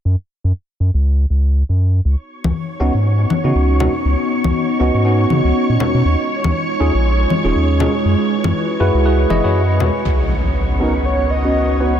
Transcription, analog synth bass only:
X:1
M:4/4
L:1/16
Q:"Swing 16ths" 1/4=120
K:C#m
V:1 name="Analog synth bass" clef=bass
F,, z2 F,, z2 F,, C,,3 C,,3 F,,3 | C,, z2 C,, z2 C,, G,,3 z C, C,,3 z | C,, z2 C,, z2 C,, G,,3 C, C,, z ^A,, z B,, | D,, z2 D,, z2 D,, ^A,,,3 z D,,, D,,3 z |
F,, z2 F,, z2 F,, C,,3 F,,, F,,3 E,, z | C,,16 |]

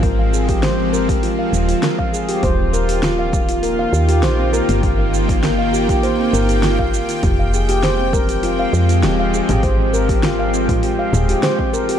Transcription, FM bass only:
X:1
M:4/4
L:1/16
Q:1/4=100
K:Fm
V:1 name="FM bass" clef=bass
A,,,8 z2 E,,, z4 z | E,,,8- E,,,2 E,,2 B,,,3 G,,,- | G,,,8 z2 G,,,4- G,,, z | F,,,8- F,,,2 F,,2 E,,,3 A,,,- |
A,,,8 z2 E,,, z4 z |]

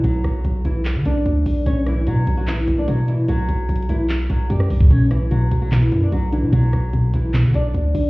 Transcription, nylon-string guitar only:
X:1
M:4/4
L:1/16
Q:1/4=148
K:Bm
V:1 name="Nylon-string guitar"
[F,F]6 [E,E]2 z2 [Dd]6 | [Cc]2 [E,E]2 [F,F]3 [F,F] [E,E]3 [Dd] [F,F]2 [E,E]2 | [F,F]6 [E,E]2 z2 [F,F]2 [G,G]4 | [Cc]2 [E,E]2 [F,F]3 [F,F] [E,E]3 [Dd] [F,F]2 [E,E]2 |
[F,F]6 [E,E]2 z2 [Dd]6 |]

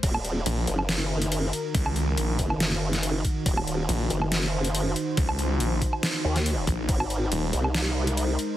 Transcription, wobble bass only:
X:1
M:4/4
L:1/8
Q:1/4=140
K:Ebdor
V:1 name="Wobble bass" clef=bass
E,,,2 z G,,,4 z | z3 G,,,4 z | E,,,2 z G,,,4 z | z4 z E,,2 z |
A,,,2 z C,,4 z |]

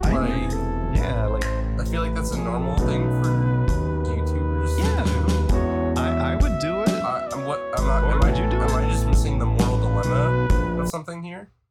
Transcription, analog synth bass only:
X:1
M:6/8
L:1/8
Q:3/8=44
K:Bmix
V:1 name="Analog synth bass" clef=bass
E,,,2 A,,,3 ^A,,, | B,,,2 D,,3 D,, | [K:E] E,,2 G,,, z2 G,,, | A,,,4 B,,, ^A,,, |]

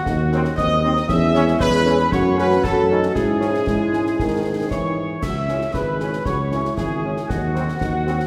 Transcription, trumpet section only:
X:1
M:2/4
L:1/8
Q:1/4=116
K:C#m
V:1 name="Trumpet section"
_G2 _e2 | e2 B2 | c B A2 | G4- |
G2 c2 | e2 B2 | c2 G2 | _G4 |]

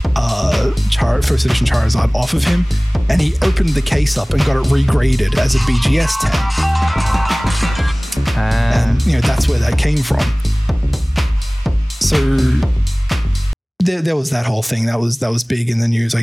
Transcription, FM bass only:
X:1
M:4/4
L:1/16
Q:"Swing 16ths" 1/4=124
K:Gb
V:1 name="FM bass" clef=bass
D,, z2 D,, z2 A,,,3 D,,3 z D,,3 | D,, z2 D,, z2 A,,,3 D,,4 G,,,3 | G,,, z2 G,,, z2 D,,3 G,,,3 z G,,,3 | A,,, z2 A,,, z2 E,,3 A,,,3 z A,,,3 |
D,, z2 D,, z2 A,,,3 D,,3 z D,,3 | D,, z2 D,, z2 A,,,3 D,,4 G,,,3 | G,,, z2 G,,, z2 D,,3 G,,,3 z G,,,3 |]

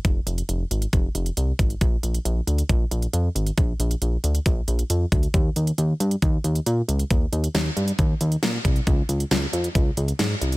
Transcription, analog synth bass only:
X:1
M:4/4
L:1/8
Q:1/4=136
K:Bbdor
V:1 name="Analog synth bass" clef=bass
F,,, F,,, F,,, A,,, F,,, F,,, C,, A,,, | B,,, B,,, B,,, =D,, B,,, B,,, F,, A,,, | B,,, B,,, B,,, =D,, B,,, B,,, F,, D,, | E,, E,, E,, G,, E,, E,, B,, D,, |
E,, E,, E,, G,, E,, E,, B,, C,, | D,, D,, D,, F,, D,, D,, A,, C,, |]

